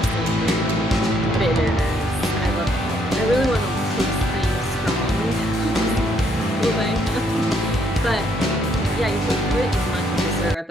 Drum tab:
RD |x-x-x-x---------|----------------|----------------|----------------|
HH |----------------|o-o-o-o-o-o-o-o-|o-o-o-o-o-o-o-o-|o-o-o-o-o-o-o-o-|
SD |----o---oo------|----o-------o--o|---oo-------o---|----o-------o--o|
T1 |-----------o----|----------------|----------------|----------------|
T2 |------------o---|----------------|----------------|----------------|
FT |--------------oo|----------------|----------------|----------------|
BD |o-------o-------|o-----o-o------o|o-----o-o-----o-|------o-o------o|

RD |----------------|----------------|
HH |o-o-o-o-o-o-o-o-|o-o-o-o-o-o-o-o-|
SD |---oo-------o--o|---oo-------o---|
T1 |----------------|----------------|
T2 |----------------|----------------|
FT |----------------|----------------|
BD |o-----o-o------o|o-----o-o------o|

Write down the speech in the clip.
savory bitters. I love all the I really want to taste things strongly. just mm. who I am. But yeah, you can put as much of the syrup